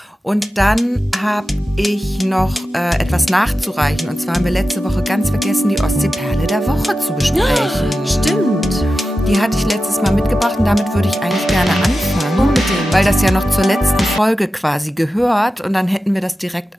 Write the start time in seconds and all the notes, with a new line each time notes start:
0.42 B3 D4 G4 D5, closed hi-hat
0.59 G1
0.78 closed hi-hat
0.95 G1
1.13 closed hi-hat
1.49 G1, closed hi-hat
1.67 G1
1.85 closed hi-hat
2.03 G1
2.20 closed hi-hat
2.38 G1
2.56 closed hi-hat
2.92 G1, closed hi-hat
3.10 D2
3.28 F#4, closed hi-hat
3.45 G1
3.63 closed hi-hat
3.81 G1
3.99 closed hi-hat
4.35 G1, closed hi-hat
4.53 G1
4.70 closed hi-hat
4.88 G1
5.06 closed hi-hat
5.24 G1
5.42 closed hi-hat
5.77 G1, closed hi-hat
5.96 D2
6.13 A3, closed hi-hat
6.31 F#1
6.49 closed hi-hat
6.67 F#1
6.85 closed hi-hat
7.20 F#1, closed hi-hat
7.38 F#1
7.56 closed hi-hat
7.74 F#1
7.92 closed hi-hat
8.10 F#1
8.27 closed hi-hat
8.63 F#1, closed hi-hat
8.81 D2
8.99 closed hi-hat
9.17 F#1
9.35 closed hi-hat
9.53 F#1
9.70 closed hi-hat
10.06 F#1, closed hi-hat
10.24 F#1
10.42 closed hi-hat
10.59 F#1
10.77 closed hi-hat
10.95 F#2
11.13 closed hi-hat
11.31 snare
11.49 F#1, snare, closed hi-hat
11.67 F#2, snare
11.84 B3 D4 G4 D5, kick, closed hi-hat, crash
12.03 G1
12.20 closed hi-hat
12.38 G1
12.56 kick, snare, closed hi-hat
12.92 G1, closed hi-hat
13.09 G1
13.28 kick, closed hi-hat
13.45 G1
13.64 closed hi-hat
13.81 G1
13.99 kick, snare, closed hi-hat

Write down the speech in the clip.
Und dann habe ich noch äh, etwas nachzureichen. Und zwar haben wir letzte Woche ganz vergessen, die Ostseeperle der Woche zu besprechen. Stimmt. Die hatte ich letztes Mal mitgebracht und damit würde ich eigentlich gerne anfangen. Unbedingt. Weil das ja noch zur letzten Folge quasi gehört und dann hätten wir das direkt